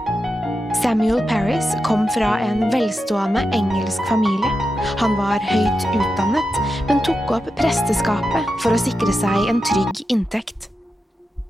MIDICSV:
0, 0, Header, 1, 2, 480
1, 0, Start_track
1, 0, Tempo, 364742
1, 114, Time_signature, 3, 2, 24, 8
1, 5400, Tempo, 351083
1, 13339, End_track
2, 0, Start_track
2, 0, Title_t, "Grand piano"
2, 0, Program_c, 0, 0
2, 83, Note_on_c, 0, 80, 82
2, 103, Note_on_c, 0, 34, 52
2, 316, Note_on_c, 0, 78, 73
2, 332, Note_off_c, 0, 80, 0
2, 366, Control_c, 0, 64, 127
2, 564, Note_on_c, 0, 77, 70
2, 568, Note_off_c, 0, 34, 0
2, 573, Note_off_c, 0, 78, 0
2, 592, Note_on_c, 0, 62, 43
2, 593, Note_on_c, 0, 70, 44
2, 922, Note_on_c, 0, 80, 74
2, 943, Note_off_c, 0, 77, 0
2, 1089, Control_c, 0, 64, 0
2, 1307, Note_off_c, 0, 80, 0
2, 1311, Note_on_c, 0, 77, 68
2, 1512, Note_off_c, 0, 62, 0
2, 1512, Note_off_c, 0, 70, 0
2, 1544, Note_on_c, 0, 75, 74
2, 1556, Note_off_c, 0, 77, 0
2, 1564, Note_on_c, 0, 39, 54
2, 1770, Note_on_c, 0, 77, 72
2, 1792, Note_off_c, 0, 75, 0
2, 1801, Control_c, 0, 64, 127
2, 2010, Note_on_c, 0, 78, 77
2, 2030, Note_off_c, 0, 77, 0
2, 2032, Note_off_c, 0, 39, 0
2, 2035, Note_on_c, 0, 70, 47
2, 2037, Note_on_c, 0, 63, 42
2, 2238, Note_on_c, 0, 80, 70
2, 2274, Note_off_c, 0, 78, 0
2, 2489, Note_on_c, 0, 78, 74
2, 2509, Note_off_c, 0, 80, 0
2, 2553, Control_c, 0, 64, 0
2, 2730, Note_on_c, 0, 80, 75
2, 2753, Note_off_c, 0, 78, 0
2, 2945, Note_on_c, 0, 78, 80
2, 2948, Note_off_c, 0, 70, 0
2, 2949, Note_off_c, 0, 63, 0
2, 2977, Note_on_c, 0, 46, 58
2, 2983, Note_off_c, 0, 80, 0
2, 3236, Control_c, 0, 64, 127
2, 3444, Note_on_c, 0, 77, 77
2, 3446, Note_off_c, 0, 78, 0
2, 3448, Note_off_c, 0, 46, 0
2, 3472, Note_on_c, 0, 63, 45
2, 3476, Note_on_c, 0, 70, 47
2, 3493, Control_c, 0, 64, 0
2, 3686, Note_on_c, 0, 75, 76
2, 3703, Note_off_c, 0, 77, 0
2, 3913, Note_on_c, 0, 73, 74
2, 3947, Note_off_c, 0, 75, 0
2, 4286, Note_on_c, 0, 77, 72
2, 4298, Note_off_c, 0, 73, 0
2, 4385, Note_off_c, 0, 63, 0
2, 4387, Note_off_c, 0, 70, 0
2, 4402, Note_on_c, 0, 78, 75
2, 4421, Note_off_c, 0, 77, 0
2, 4424, Note_on_c, 0, 42, 61
2, 4625, Note_on_c, 0, 80, 78
2, 4655, Note_off_c, 0, 78, 0
2, 4666, Control_c, 0, 64, 127
2, 4873, Note_on_c, 0, 82, 88
2, 4890, Note_off_c, 0, 80, 0
2, 4892, Note_off_c, 0, 42, 0
2, 4892, Note_on_c, 0, 70, 49
2, 4901, Note_on_c, 0, 61, 46
2, 5248, Note_on_c, 0, 83, 74
2, 5260, Note_off_c, 0, 82, 0
2, 5362, Note_on_c, 0, 82, 91
2, 5385, Note_off_c, 0, 83, 0
2, 5412, Control_c, 0, 64, 0
2, 5607, Note_on_c, 0, 85, 86
2, 5624, Note_off_c, 0, 82, 0
2, 5812, Note_off_c, 0, 70, 0
2, 5816, Note_off_c, 0, 61, 0
2, 5839, Note_on_c, 0, 83, 100
2, 5859, Note_off_c, 0, 85, 0
2, 5862, Note_on_c, 0, 37, 64
2, 6077, Note_on_c, 0, 82, 90
2, 6093, Note_off_c, 0, 83, 0
2, 6131, Control_c, 0, 64, 127
2, 6321, Note_on_c, 0, 80, 82
2, 6330, Note_off_c, 0, 37, 0
2, 6334, Note_off_c, 0, 82, 0
2, 6345, Note_on_c, 0, 61, 47
2, 6359, Note_on_c, 0, 68, 51
2, 6679, Note_on_c, 0, 83, 89
2, 6702, Note_off_c, 0, 80, 0
2, 6849, Control_c, 0, 64, 0
2, 7045, Note_on_c, 0, 80, 85
2, 7057, Note_off_c, 0, 83, 0
2, 7243, Note_off_c, 0, 61, 0
2, 7250, Note_off_c, 0, 68, 0
2, 7281, Note_on_c, 0, 78, 95
2, 7285, Note_off_c, 0, 80, 0
2, 7312, Note_on_c, 0, 42, 65
2, 7518, Note_off_c, 0, 78, 0
2, 7522, Note_on_c, 0, 80, 90
2, 7532, Control_c, 0, 64, 127
2, 7760, Note_off_c, 0, 42, 0
2, 7765, Note_off_c, 0, 80, 0
2, 7781, Note_on_c, 0, 82, 93
2, 7796, Note_on_c, 0, 61, 52
2, 7805, Note_on_c, 0, 70, 55
2, 7995, Note_on_c, 0, 83, 94
2, 8026, Note_off_c, 0, 82, 0
2, 8253, Note_on_c, 0, 82, 98
2, 8261, Note_off_c, 0, 83, 0
2, 8291, Control_c, 0, 64, 0
2, 8495, Note_on_c, 0, 83, 94
2, 8514, Note_off_c, 0, 82, 0
2, 8725, Note_off_c, 0, 61, 0
2, 8729, Note_off_c, 0, 70, 0
2, 8732, Note_on_c, 0, 82, 98
2, 8751, Note_off_c, 0, 83, 0
2, 8757, Note_on_c, 0, 37, 68
2, 9046, Control_c, 0, 64, 127
2, 9202, Note_on_c, 0, 80, 101
2, 9230, Note_on_c, 0, 61, 52
2, 9233, Note_off_c, 0, 37, 0
2, 9234, Note_on_c, 0, 70, 57
2, 9236, Note_off_c, 0, 82, 0
2, 9461, Note_on_c, 0, 78, 82
2, 9474, Note_off_c, 0, 80, 0
2, 9725, Note_off_c, 0, 78, 0
2, 9754, Control_c, 0, 64, 0
2, 10146, Note_off_c, 0, 61, 0
2, 10148, Note_off_c, 0, 70, 0
2, 10170, Note_on_c, 0, 77, 97
2, 10194, Note_on_c, 0, 34, 67
2, 10412, Note_on_c, 0, 80, 85
2, 10424, Note_off_c, 0, 77, 0
2, 10450, Control_c, 0, 64, 127
2, 10661, Note_off_c, 0, 34, 0
2, 10667, Note_off_c, 0, 80, 0
2, 10677, Note_on_c, 0, 82, 80
2, 10698, Note_on_c, 0, 61, 52
2, 10699, Note_on_c, 0, 70, 57
2, 11041, Note_on_c, 0, 83, 86
2, 11042, Note_off_c, 0, 82, 0
2, 11149, Note_on_c, 0, 82, 97
2, 11166, Note_off_c, 0, 83, 0
2, 11184, Control_c, 0, 64, 0
2, 11378, Note_on_c, 0, 85, 92
2, 11403, Note_off_c, 0, 82, 0
2, 11600, Note_off_c, 0, 61, 0
2, 11601, Note_off_c, 0, 70, 0
2, 11610, Note_on_c, 0, 82, 98
2, 11631, Note_off_c, 0, 85, 0
2, 11638, Note_on_c, 0, 34, 70
2, 11882, Control_c, 0, 64, 127
2, 12095, Note_on_c, 0, 86, 92
2, 12105, Note_off_c, 0, 34, 0
2, 12105, Note_off_c, 0, 82, 0
2, 12121, Note_on_c, 0, 62, 52
2, 12126, Note_on_c, 0, 68, 56
2, 12470, Note_on_c, 0, 87, 87
2, 12474, Note_off_c, 0, 86, 0
2, 12577, Note_on_c, 0, 86, 98
2, 12602, Note_off_c, 0, 87, 0
2, 12627, Control_c, 0, 64, 0
2, 12949, Note_on_c, 0, 82, 86
2, 12954, Note_off_c, 0, 86, 0
2, 13031, Note_off_c, 0, 62, 0
2, 13033, Note_off_c, 0, 68, 0
2, 13046, Note_on_c, 0, 80, 97
2, 13076, Note_off_c, 0, 82, 0
2, 13076, Note_on_c, 0, 35, 65
2, 13286, Note_on_c, 0, 82, 90
2, 13303, Note_off_c, 0, 80, 0
2, 13306, Control_c, 0, 64, 127
2, 13339, Note_off_c, 0, 35, 0
2, 13339, Note_off_c, 0, 82, 0
2, 13339, End_track
0, 0, End_of_file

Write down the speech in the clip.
Samuel Paris kom fra en velstående engelsk familie. Han var høyt utdannet, men tok opp presteskapet for å sikre seg en trygg inntekt.